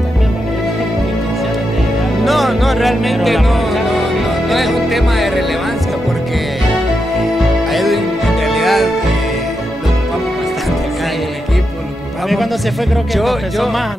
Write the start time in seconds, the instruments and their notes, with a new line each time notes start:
Already playing: trombone section B2, string section A3 F#4 A4 A5, cello section B3, french horn section B3, flute section B4, violin section B4
0.14 double bass section A1, tuba A1, trombone section A2, string section A3 E4 A4 E5, cello section A3, french horn section A3, violin section A4 E5, viola section A4, flute section A4, taiko
0.43 trombone section E3, french horn section E4, cello section E4, flute section E5, violin section E5
0.97 trombone section C#3, french horn section C#4, cello section C#4, violin section C#5, flute section C#5, taiko
1.77 trombone section C#3, french horn section C#4, cello section C#4, violin section C#5, flute section C#5, taiko
2.04 trombone section B2, cello section B3, french horn section B3, violin section B4, flute section B4
2.57 trombone section A2, cello section A3, french horn section A3, violin section A4, flute section A4, taiko
3.11 trombone section C#3, cello section C#4, french horn section C#4, violin section C#5, flute section C#5
3.38 tuba E1, double bass section E1, trombone section B2, cello section B3, string section B3 G#4, french horn section B3, viola section G#4 B4, flute section B4, violin section B4 E5, taiko
3.65 trombone section F#3, cello section F#4, french horn section F#4, flute section F#5, violin section F#5
4.19 trombone section E3, cello section E4, french horn section E4, flute section E5, violin section E5, taiko
5.00 trombone section E3, cello section E4, french horn section E4, violin section E5, flute section E5, taiko
5.26 trombone section C#3, cello section C#4, french horn section C#4, flute section C#5, violin section C#5
5.80 trombone section B2, cello section B3, french horn section B3, flute section B4, violin section B4, taiko low-mid
6.07 taiko mid
6.34 taiko low
6.60 tuba A1, double bass section A1, trombone section F#3, string section C#4 E4 A4 E5, french horn section F#4, cello section F#4, viola section A4 C#5, violin section E5 F#5, flute section F#5, taiko
6.87 tuba A1, double bass section A1, trombone section E3, french horn section E4, cello section E4, viola section A4 C#5, violin section E5, flute section E5
7.14 double bass section A1, tuba A1, viola section A4, violin section C#5
7.40 double bass section A1, tuba A1, viola section A4 C#5, violin section E5, taiko
7.68 double bass section A1, tuba A1, viola section A4 C#5, violin section E5
7.95 double bass section A1, tuba A1, viola section A4, violin section C#5
8.22 double bass section A1, tuba A1, trombone section A3, french horn section A4, viola section A4 C#5, cello section A4, violin section E5 A5, flute section A5, taiko
8.49 double bass section A1, tuba A1, viola section A4 C#5, violin section E5
8.77 tuba A1, double bass section A1, viola section A4, violin section C#5
9.02 double bass section A1, tuba A1, trombone section E3, french horn section E4, cello section E4, viola section A4 C#5, flute section E5, violin section E5, taiko
9.31 tuba A1, double bass section A1, viola section A4 C#5, violin section E5
9.57 double bass section A1, tuba A1, trombone section C#3, french horn section C#4, cello section C#4, viola section A4, violin section C#5, flute section C#5
9.85 tuba E1, double bass section E2, trombone section B2, french horn section B3, cello section B3, string section B3 G#4, viola section G#4 B4, flute section B4, violin section B4 E5, taiko
10.11 tuba E1, double bass section E2, trombone section F#3, french horn section F#4, cello section F#4, viola section G#4 B4, violin section E5 F#5, flute section F#5
10.39 tuba E1, double bass section E2, viola section G#4, violin section B4
10.65 tuba E1, double bass section E2, trombone section D3, french horn section D4, cello section D4, viola section G#4 B4, flute section D5, violin section D5 E5, taiko
10.93 tuba E1, double bass section E2, viola section G#4 B4, violin section E5
11.20 tuba E1, double bass section E2, viola section G#4, violin section B4
11.48 double bass section C#2, tuba C#2, timpani C#3, trombone section C#3, french horn section C#4, string section C#4, cello section C#4, viola section G#4 C#5, flute section C#5, violin section C#5 E5, taiko
11.57 timpani C#3
11.64 timpani C#3
11.72 double bass section C#2, timpani C#3, viola section C#5
11.76 tuba C#2, timpani C#3, viola section G#4, violin section E5
11.88 timpani C#3
12.03 tuba C#2, double bass section C#2, timpani C#3, viola section G#4, violin section C#5
12.10 timpani C#3
12.18 timpani C#3
12.25 timpani C#3
12.31 tuba C#2, double bass section C#2, timpani C#3, viola section G#4 C#5, violin section E5, taiko high
12.40 timpani C#3
12.48 timpani C#3
12.56 double bass section C#2, tuba C#2, timpani C#3, viola section G#4 C#5, taiko mid
12.60 timpani C#3, violin section E5
12.71 timpani C#3
12.79 timpani C#3
12.86 tuba C#2, double bass section C#2, timpani C#3, viola section B3 G#4, violin section B4 C#5, taiko low
12.94 timpani C#3
13.01 timpani C#3
13.14 double bass section A1, cello section A2, viola section A3, french horn section A3 C#4, string section C#4 E4 A4 E5, violin section A4, taiko
13.40 viola section E4, violin section E5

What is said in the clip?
también lo digo con, intenciones de, algo no no realmente no no, no, no es un tema de relevancia porque a Edwin en realidad eh, lo ocupamos bastante acá en el equipo, lo ocupamos. cuando se fue creo que yo, yo, más a